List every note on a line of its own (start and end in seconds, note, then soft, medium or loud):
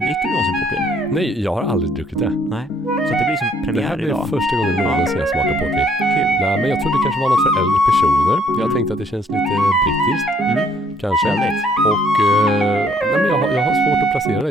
0.00 0.26 F#5 medium
0.24 0.58 D#3 medium
0.24 0.58 G#3 medium
0.24 0.59 C#4 medium
0.24 0.59 F#4 medium
0.24 0.52 A#5 loud
0.53 1.03 G#5 medium
0.78 1.30 D#3 medium
0.78 1.30 G#3 medium
0.78 1.30 C#4 medium
0.78 1.30 F4 medium
1.61 1.95 D#3 loud
1.61 1.95 G#3 medium
1.61 1.95 C#4 medium
1.61 1.96 F4 loud
2.15 2.50 D#3 medium
2.15 2.50 G#3 medium
2.15 2.50 C#4 medium
2.15 2.50 D#4 loud
2.69 3.21 D#3 medium
2.69 3.22 G#3 medium
2.69 3.22 C#4 medium
2.69 3.22 D#4 medium
2.85 2.99 B4 medium
2.97 3.14 D#5 medium
3.12 3.28 F#5 loud
3.27 3.39 F5 medium
3.40 3.48 G#5 loud
3.52 3.87 D#3 medium
3.52 3.87 G#3 medium
3.52 3.87 C#4 medium
3.52 3.87 D#4 medium
4.07 4.42 D#3 medium
4.07 4.42 G#3 medium
4.07 4.42 C#4 medium
4.07 4.42 D#4 loud
4.37 4.64 A#5 medium
4.62 5.14 D#3 medium
4.62 5.14 G#3 medium
4.62 5.14 C#4 medium
4.62 5.14 G#4 medium
4.62 4.79 G#5 medium
4.78 4.94 F5 medium
4.92 5.08 F#5 loud
5.06 5.19 A#4 medium
5.18 5.34 C#5 medium
5.32 5.47 F#5 loud
5.43 5.79 D#3 medium
5.43 5.79 G#3 medium
5.43 5.79 C#4 medium
5.43 5.79 F#4 medium
5.43 5.61 F5 medium
5.60 5.74 D#5 medium
5.73 5.89 F#5 loud
5.87 6.03 G#5 loud
5.99 6.34 D#3 medium
5.99 6.34 G#3 medium
5.99 6.34 C#4 medium
5.99 6.35 G#4 medium
5.99 6.43 F#5 loud
6.41 6.58 F5 medium
6.55 7.06 D#3 medium
6.55 7.06 G#3 medium
6.55 7.06 C#4 medium
6.55 7.07 F#4 medium
6.55 6.71 D#5 medium
6.70 6.83 F#5 medium
6.82 6.94 A#5 medium
6.92 7.03 C#6 medium
7.02 7.12 B5 medium
7.11 7.26 A#5 medium
7.25 7.39 C#6 loud
7.36 7.71 D#3 medium
7.36 7.71 G#3 medium
7.36 7.72 C#4 medium
7.36 7.72 F#4 medium
7.36 7.54 D#6 loud
7.53 7.68 C6 medium
7.67 8.76 C#6 loud
7.91 8.26 D#3 medium
7.91 8.26 G#3 medium
7.91 8.27 C#4 medium
7.91 8.27 F#4 medium
8.47 8.99 D#3 medium
8.47 8.99 G#3 medium
8.47 8.99 C#4 medium
8.47 8.99 F#4 loud
9.29 9.64 D#3 medium
9.29 9.64 G#3 medium
9.29 9.64 C#4 medium
9.29 9.64 F#4 medium
9.29 9.46 F#5 medium
9.45 9.59 A#5 medium
9.57 9.73 C#6 loud
9.71 9.88 B5 loud
9.84 10.19 D#3 medium
9.84 10.19 G#3 medium
9.84 10.19 C#4 medium
9.84 10.20 F4 medium
9.84 10.01 A#5 medium
9.99 10.13 B5 loud
10.12 10.29 G#5 loud
10.27 10.42 F5 medium
10.39 10.91 D#3 medium
10.39 10.91 G#3 medium
10.39 10.91 C#4 medium
10.39 10.91 G#4 medium
10.39 10.54 F#5 medium
10.55 10.63 D#5 medium
11.10 11.24 B5 loud
11.22 11.56 D#3 medium
11.22 11.56 G#3 medium
11.22 11.57 C#4 medium
11.22 11.57 G#4 medium
11.22 11.39 A#5 medium
11.37 11.51 G5 medium
11.50 11.65 G#5 loud
11.64 11.78 B5 medium
11.77 12.11 D#3 medium
11.77 12.12 G#3 medium
11.77 12.12 C#4 medium
11.77 12.12 F#4 medium
11.77 11.92 D#6 loud
11.91 12.06 C6 medium
12.05 12.48 C#6 loud
12.31 12.83 D#3 medium
12.31 12.83 G#3 medium
12.31 12.83 C#4 medium
12.31 12.83 F#4 loud
12.47 12.62 G#5 medium
12.61 12.76 F#5 medium
12.74 12.88 F5 medium
12.87 13.02 D#5 medium
13.01 13.16 C5 loud
13.15 13.49 D#3 medium
13.15 13.49 G#3 medium
13.15 13.49 C#4 medium
13.15 13.49 D#4 medium
13.15 13.31 C#5 medium
13.29 13.43 B4 medium
13.42 13.58 D#5 loud
13.57 14.39 F#5 loud
13.69 14.04 D#3 medium
13.69 14.04 G#3 medium
13.69 14.04 C#4 medium
13.69 14.04 F#4 medium
14.25 14.41 D#3 loud
14.25 14.41 G#3 loud
14.25 14.41 C#4 medium
14.25 14.41 F#4 loud